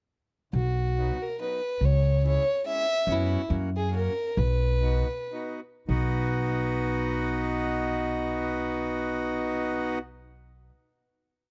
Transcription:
0.53 B1 F#4
0.97 F#3 B3 D#4
1.22 A#4
1.39 F#3 B3 D#4 B4
1.81 C#2
1.85 C#5
2.22 G#3 C#4 E4
2.27 C#5
2.64 G#3 C#4 E4 E5
3.07 F#2 B3 C#4 F#4
3.12 E4
3.48 F#2 A#3 C#4 F#4
3.77 G#4
3.89 A#3 C#4 F#4
3.96 A#4
4.37 B1 B4
4.82 B3 D#4 F#4
5.32 B3 D#4 F#4
5.88 B1 B3 D#4 F#4

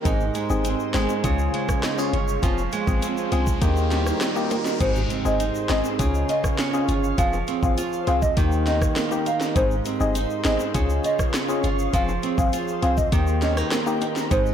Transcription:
Already playing: D#3 G3 A#3
0.05 G#1 G#2 C4 D#4 G#4 C5 D#5 C6, kick, closed hi-hat, riser, shaker
0.20 shaker
0.35 G#3, closed hi-hat, shaker
0.50 G1 C4 D#4 G#4, shaker
0.65 C4, closed hi-hat, shaker
0.80 shaker
0.94 G#1 G#3 C4 D#4 G#4, snare, closed hi-hat, shaker
1.09 shaker
1.24 C#2 C#3 C#4 F4 G#4 C#5 F5 C#6, kick, closed hi-hat, shaker
1.39 shaker
1.54 G#3, closed hi-hat
1.69 kick, cross-stick, shaker
1.83 D#4, snare, closed hi-hat, shaker
1.98 C#4 F4 G#4, shaker
2.13 G1 C#4, closed hi-hat
2.28 shaker
2.43 F1 F3 C4 F4 G#4 C5 F5 C6, kick, closed hi-hat, shaker
2.58 shaker
2.72 G#3, closed hi-hat, shaker
2.87 G#1 C4 F4 G#4, kick, shaker
3.02 C4, closed hi-hat, shaker
3.17 shaker
3.32 C2 G#3 C4 F4 G#4, closed hi-hat, shaker
3.47 kick, shaker
3.61 D#2 D#3 A#3 D#4 G4 A#4 D#5 A#5, kick, closed hi-hat, shaker
3.76 shaker
3.91 G3, snare, closed hi-hat, shaker
4.06 cross-stick, shaker
4.21 D#4, snare, closed hi-hat, shaker
4.36 A#3 D#4 G4, shaker
4.51 A#3, closed hi-hat, high timbale, shaker
4.66 snare, shaker
4.80 G#1 G#2 C4 D#4 G#4 C5 D#5 C6, kick, closed hi-hat, crash, impact, shaker
4.96 shaker
5.10 C4, closed hi-hat, shaker
5.25 G1 C4 D#4 G#4 D#5, shaker
5.40 D#4, closed hi-hat, shaker
5.55 shaker
5.69 G#1 C4 D#4 G#4 D#5, snare, closed hi-hat, shaker
5.85 shaker
5.99 C#2 C#3 C#4 F4 G#4 C#5 F5 C#6, kick, closed hi-hat, shaker
6.14 shaker
6.29 F4 D#5, closed hi-hat, shaker
6.44 kick, cross-stick, shaker
6.59 C#4, snare, closed hi-hat, shaker
6.73 C#4 F4 G#4, shaker
6.88 G1 F4, closed hi-hat, shaker
7.04 shaker
7.18 F1 F3 C4 F4 G#4 C5 F5 C6, kick, closed hi-hat, shaker
7.33 high timbale, shaker
7.48 C4, closed hi-hat, shaker
7.62 G#1 C4 F4 G#4 F5, kick, shaker
7.78 F4, closed hi-hat, shaker
7.93 shaker
8.07 C2 C4 F4 G#4 F5, closed hi-hat, shaker
8.22 D#5, kick, shaker
8.37 D#2 D#3 A#3 D#4 G4 A#4 D#5 A#5, kick, closed hi-hat, shaker
8.52 shaker
8.67 D#4 D#5, snare, closed hi-hat, shaker
8.82 kick, cross-stick, shaker
8.96 A#3, snare, closed hi-hat, shaker
9.11 A#3 D#4 G4, shaker
9.26 D#4 F5, closed hi-hat, shaker
9.41 snare, shaker
9.55 G#1 G#2 C4 D#4 G#4 C5 C6, kick, closed hi-hat, shaker
9.71 shaker
9.85 C4, closed hi-hat, shaker
10.00 G1 C4 D#4 G#4 D#5, shaker
10.15 D#4, closed hi-hat, shaker
10.30 shaker
10.45 G#1 C4 D#4 G#4 D#5, snare, closed hi-hat, shaker
10.60 shaker
10.74 C#2 C#3 C#4 F4 G#4 C#5 F5 C#6, kick, closed hi-hat, shaker
10.89 shaker
11.04 F4 D#5, closed hi-hat, shaker
11.19 kick, cross-stick, shaker
11.34 C#4, snare, closed hi-hat, shaker
11.49 C#4 F4 G#4, shaker
11.64 G1 F4, closed hi-hat, shaker
11.79 shaker
11.93 F1 F3 C4 F4 G#4 C5 F5 C6, kick, closed hi-hat, shaker
12.09 high timbale, shaker
12.23 C4, closed hi-hat, shaker
12.38 G#1 C4 F4 G#4 F5, kick, shaker
12.53 F4, closed hi-hat, shaker
12.68 shaker
12.82 C2 C4 F4 G#4 F5, closed hi-hat, shaker
12.97 D#5, kick, shaker
13.12 D#2 D#3 A#3 D#4 G4 A#4 D#5 A#5, kick, closed hi-hat, shaker
13.27 shaker
13.42 C#4 D#5, snare, closed hi-hat, shaker
13.57 D#4, cross-stick, shaker
13.72 A#3, snare, closed hi-hat, high timbale, shaker
13.86 A#3 D#4 G4, shaker
14.01 D#4, closed hi-hat, high timbale, shaker
14.16 snare, shaker
14.31 G#1 G#2 C4 D#4 G#4 C5 C6, kick, closed hi-hat, shaker
14.46 shaker

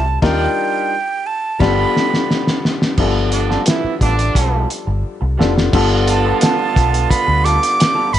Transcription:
Already playing: C2 G3 C4 E4 F4 A4 A5
0.06 muted clean electric guitar stroke
0.22 D#2 F3 G3 A#3 D4 D#4 F4 G4 A#4 G5, kick, snare, crash
1.27 A5
1.59 G1 F3 G3 B3 D4 F4 G4 A4 B5, kick, snare, crash
1.68 A4
1.97 snare
2.14 snare
2.31 snare
2.47 snare
2.65 snare
2.82 snare
2.97 G1 F3 G3 B3 D4 F4 A4, kick, crash
3.16 muted clean electric guitar stroke
3.32 D3 D4, muted clean electric guitar stroke, closed hi-hat
3.49 G3 B3 F4 A4, snare
3.66 E3 E4, muted clean electric guitar stroke, snare, closed hi-hat
3.84 muted fingered electric bass stroke
4.01 A1 D3 G3 B3 D4 F4 A4, kick, closed hi-hat
4.18 muted clean electric guitar stroke, closed hi-hat
4.34 B1 G3 B3 F4 A4, kick, closed hi-hat
4.70 muted clean electric guitar stroke, closed hi-hat
4.87 G1, muted clean electric guitar stroke
5.21 C2, muted clean electric guitar stroke
5.38 F1 G3 B3 D4 F4 A4, snare
5.56 muted clean electric guitar stroke, snare
5.73 G1 D3 G3 B3 D4 F4 A4, kick, crash
5.91 muted clean electric guitar stroke
6.08 A5, muted clean electric guitar stroke, closed hi-hat
6.24 G3 B3 F4 A4
6.41 G3 B3 F4 A4 A5, snare, closed hi-hat
6.59 muted clean electric guitar stroke
6.75 B1 G3 B3 F4 A4, kick, closed hi-hat
6.92 muted clean electric guitar stroke, closed hi-hat
7.10 B5, muted fingered electric bass stroke, kick, closed hi-hat
7.27 D2, muted clean electric guitar stroke
7.44 G3 B3 F4 A4 D6, closed hi-hat
7.62 muted clean electric guitar stroke, closed hi-hat
7.79 muted clean electric guitar stroke, snare, closed hi-hat
7.95 G3 B3 F4 A4
8.13 G1 B5, muted clean electric guitar stroke, closed hi-hat

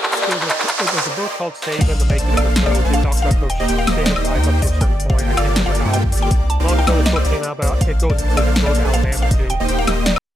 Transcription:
Already playing: G3 A#3 D4 F4 G4 A4 A#4 D5 G5 A5, riser
0.03 clap
0.12 A#3 F4 G4 A4 D5, clap, open hi-hat
0.17 closed hi-hat
0.22 D5, clap
0.29 C3 C4 D#4 A#4, kick, clap, closed hi-hat
0.33 D5
0.41 clap
0.50 D#5, clap, closed hi-hat
0.60 A#3 D#4 G4 C5 D5, clap
0.68 A#3 D#4 G4 F5, kick, clap, closed hi-hat
0.79 D5, clap
0.87 A#3 D#4 G4 C5 D5, clap, closed hi-hat, high woodblock
0.97 clap
1.16 A#3 D#4 G4 C5 D5
1.25 A#3 D#4 G4 C5 D5
1.62 A#3 D#4 G4 C5 D5, snare
1.72 snare
1.81 A#1 A#3 D4 A4 F5, kick, closed hi-hat, crash, sub drop
2.00 closed hi-hat
2.10 A#1 A#3 D4 A4 C5 D5 F5, kick
2.18 A#1 A#3 D4 A4 C5 A5, closed hi-hat
2.37 A#1 A#3 D4 A4 C5 D5 F5, closed hi-hat, high woodblock
2.56 snare, closed hi-hat
2.66 A#1 A#3 D4 A4 C5 D5 F5
2.75 closed hi-hat
2.85 A#1 A#3 D4 A4 C5 A5
2.93 F5, closed hi-hat
3.03 kick
3.12 A#1 A#3 D4 A4 C5 F5, open hi-hat
3.17 closed hi-hat
3.22 F5
3.31 D#1 A#3 D#4 G4 C5 D#5, kick, closed hi-hat
3.50 G5, closed hi-hat
3.60 D#1 A#3 D#4 G4 C5 D#5
3.68 D#1 A#3 D#4 G4 C5 G5, closed hi-hat
3.78 F5
3.87 D#1 A#3 D#4 G4 C5 D#5, snare, closed hi-hat, high woodblock
4.06 D5, snare, closed hi-hat
4.16 D#1 A#3 D#4 G4 C5 D#5, high woodblock
4.25 closed hi-hat
4.35 D#2 A#3 D#4 G4 C5 G5
4.44 closed hi-hat
4.62 D#2 D5 D#5, kick, open hi-hat
4.67 closed hi-hat
4.81 G1 A#3 F4 G4 A4 D5 G5, kick, closed hi-hat
5.00 closed hi-hat
5.10 G1 A#3 F4 G4 A4 D5 F5, kick
5.18 G1 A#3 F4 G4 A4 G5, closed hi-hat
5.37 G1 A#3 F4 G4 A4 D5 F5, closed hi-hat, high woodblock
5.56 snare, closed hi-hat
5.66 G1 A#3 F4 G4 A4 D5 F5
5.75 closed hi-hat
5.85 G2 A#3 F4 G4 A4 G5
5.93 G5, closed hi-hat
6.04 kick
6.12 G1 A#3 F4 G4 A4 D5, open hi-hat
6.17 closed hi-hat
6.22 G5
6.31 C2 A#3 D#4 G4 C5 D5, kick, closed hi-hat
6.50 A5, closed hi-hat
6.60 C2 A#3 D#4 G4 C5 D5
6.68 C2 A#3 D#4 G4 C5 F5, closed hi-hat
6.79 G5
6.87 C2 A#3 D#4 G4 C5 D5, snare, closed hi-hat, high woodblock
7.06 D#5, snare, closed hi-hat
7.16 C2 A#3 D#4 G4 C5 D5, high woodblock
7.25 C2 A#3 D#4 G4 C5 D5, closed hi-hat
7.43 closed hi-hat
7.62 C2 A#3 D#4 G4 C5 D5, kick, open hi-hat
7.67 closed hi-hat
7.81 A#1 A#3 D4 A4 C5 F5, kick, closed hi-hat
8.00 closed hi-hat
8.10 A#1 A#3 D4 A4 C5 D5 F5, kick
8.18 A#1 A#3 D4 A4 C5 A5, closed hi-hat
8.37 A#1 A#3 D4 A4 C5 D5 F5, closed hi-hat, high woodblock
8.56 snare, closed hi-hat
8.66 A#1 A#3 D4 A4 C5 D5 F5
8.75 closed hi-hat
8.85 A#1 A#3 D4 A4 C5 A5
8.94 F5, closed hi-hat
9.04 kick
9.12 A#1 A#3 D4 A4 C5 F5, open hi-hat
9.17 closed hi-hat
9.22 F5
9.31 D#1 A#3 D#4 G4 D#5, kick, closed hi-hat
9.50 G5, closed hi-hat
9.60 D#1 A#3 D#4 G4 C5 D#5
9.68 D#1 A#3 D#4 G4 C5 G5, closed hi-hat
9.79 F5
9.87 D#1 A#3 D#4 G4 C5 D#5, snare, closed hi-hat, high woodblock
10.06 D5, snare, closed hi-hat

